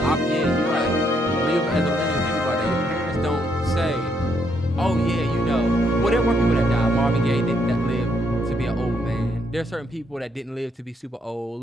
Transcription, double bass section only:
0.02 0.10 F1 medium
0.44 0.52 F1 medium
0.85 0.93 F1 medium
1.27 1.35 F1 medium
1.71 1.79 F1 medium
2.16 2.24 F1 medium
2.64 2.72 F1 medium
3.15 3.23 F1 medium
3.67 3.75 F1 medium
4.21 4.29 F1 medium
4.74 9.21 A#1 medium

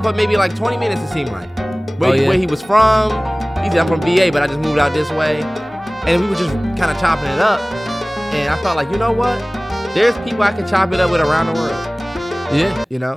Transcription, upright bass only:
0.00 0.32 F#2 loud
0.35 1.06 G#2 medium
1.11 1.39 D#2 loud
1.42 1.56 F2 medium
1.57 2.28 G2 loud
2.33 2.76 D2 loud
2.79 3.50 C2 loud
3.56 3.99 F2 loud
4.02 4.74 A#1 loud
4.79 5.22 F2 medium
5.25 5.96 A1 medium
6.02 6.45 D2 loud
6.48 7.19 G1 medium
7.25 7.68 D2 loud
7.71 8.42 A#1 medium
8.47 8.90 D#2 medium
8.93 9.64 G#1 medium
9.69 10.12 D#2 medium
10.16 10.87 F2 medium
10.92 11.35 C2 loud
11.39 12.09 A#1 loud
12.15 12.58 F2 loud
12.60 12.84 A#1 loud

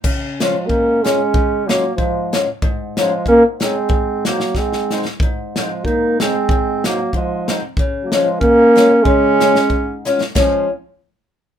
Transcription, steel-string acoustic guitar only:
0.04 0.54 C#3 medium
0.40 0.53 G#3 medium
0.40 0.54 C#4 medium
0.40 0.54 F4 medium
0.70 1.19 G#2 medium
1.04 1.18 G#3 medium
1.04 1.18 C#4 medium
1.04 1.18 F4 medium
1.34 1.83 C#3 medium
1.69 1.82 G#3 medium
1.69 1.83 C#4 medium
1.69 1.83 F4 medium
1.98 2.47 G#2 medium
2.33 2.46 G#3 medium
2.33 2.46 C#4 medium
2.33 2.46 F4 medium
2.62 3.11 G#2 medium
2.97 3.10 G#3 medium
2.97 3.10 C#4 medium
2.97 3.10 D#4 medium
3.27 3.75 G#2 medium
3.60 3.73 G#3 medium
3.60 3.73 C#4 soft
3.60 3.74 D#4 medium
3.89 4.39 G#2 medium
4.25 4.38 G#3 medium
4.25 4.39 C4 soft
4.25 4.39 D#4 medium
4.56 5.05 G#2 medium
4.92 5.04 G#3 medium
4.92 5.05 C4 medium
4.92 5.05 D#4 medium
5.22 5.71 G#2 medium
5.57 5.69 G#3 medium
5.57 5.70 C4 medium
5.57 5.70 D#4 medium
5.87 6.35 G#2 medium
6.22 6.34 G#3 medium
6.22 6.35 C4 soft
6.22 6.35 D#4 medium
6.51 6.99 G#2 medium
6.86 6.98 G#3 medium
6.86 6.98 C4 medium
6.86 6.99 D#4 medium
7.14 7.62 G#2 medium
7.49 7.62 G#3 medium
7.49 7.62 C4 soft
7.49 7.62 D#4 medium
7.79 8.27 C#3 medium
8.12 8.25 G#3 medium
8.12 8.26 C#4 medium
8.12 8.26 F4 medium
8.42 8.91 G#2 medium
8.76 8.89 G#3 medium
8.76 8.90 C#4 medium
8.76 8.90 F4 medium
9.06 9.55 C#3 medium
9.41 9.54 G#3 medium
9.41 9.54 C#4 soft
9.41 9.54 F4 medium
9.70 10.20 G#2 medium
10.05 10.19 G#3 medium
10.05 10.19 C#4 medium
10.05 10.20 F4 medium
10.35 10.68 G#3 medium
10.35 10.69 C#4 medium
10.35 10.69 F4 medium

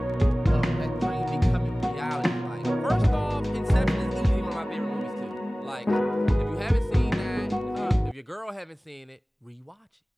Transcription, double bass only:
0.00 0.35 B1 medium
0.46 1.19 A#1 medium
1.43 1.78 A#1 medium
2.90 3.03 A1 medium
3.05 3.64 G#1 loud
3.70 4.43 B1 medium
6.29 6.88 G#1 medium
6.95 7.67 G#1 medium
7.91 8.11 G#1 medium

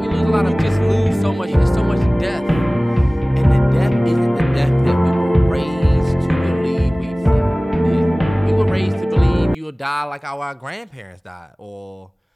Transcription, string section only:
0.00 1.52 A4 medium
0.00 1.52 E5 medium
0.00 1.53 G5 medium
1.54 4.84 A#4 medium
1.54 3.43 D5 medium
1.54 4.84 G5 medium
1.54 3.43 C6 medium
3.44 4.86 F5 medium
3.44 7.22 C6 medium
4.87 7.23 A4 medium
4.87 9.12 E5 medium
7.25 9.14 A4 medium
7.25 9.55 G5 medium
9.16 9.55 A#4 medium
9.16 9.55 D5 medium
9.16 9.55 C6 medium

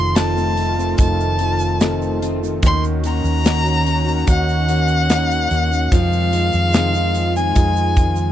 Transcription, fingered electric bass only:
0.00 0.95 F1 medium
0.99 2.59 F1 medium
2.63 3.21 D#2 loud
3.24 4.23 D#2 medium
4.28 5.47 D#2 loud
5.51 5.89 D#2 medium
5.92 6.49 F2 loud
6.54 7.52 F2 medium
7.56 8.32 F2 medium

